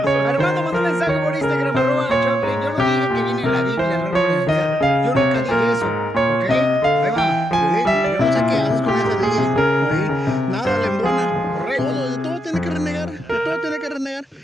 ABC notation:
X:1
M:4/4
L:1/16
Q:1/4=88
K:Bbm
V:1 name="Grand piano"
d2 c2 B2 d2 B2 c2 d4 | [K:Fm] G4 B2 c2 d2 e2 f2 d c | B4 d2 e2 f2 g2 a2 =e =d | =E4 G2 A2 B6 c2 |
A12 B4 |]
V:2 name="Grand piano" clef=bass
D,2 E,2 F,2 E,2 D,2 C,2 B,,2 A,,2 | [K:Fm] C,2 B,,2 C,2 =E,2 F,2 _E,2 D,2 C,2 | B,,2 A,,2 B,,2 C,2 =D,2 =E,2 F,2 G,2 | C, B,, D, C, B,, A,, B,, C, D,2 E, D, C,2 G,, G, |
[F,A,F]4 C,4 F,,4 z4 |]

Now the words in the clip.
Armando mandó un mensaje por Instagram, arroba Choplin. Yo no dije que viene en la Biblia el árbol de Navidad. Yo nunca dije eso, ¿ok? Ahí va. Violín, yo no sé qué haces con ese DJ ahí. Nada le embona. Correcto. Todo, de todo tiene que renegar. De todo tiene que renegar.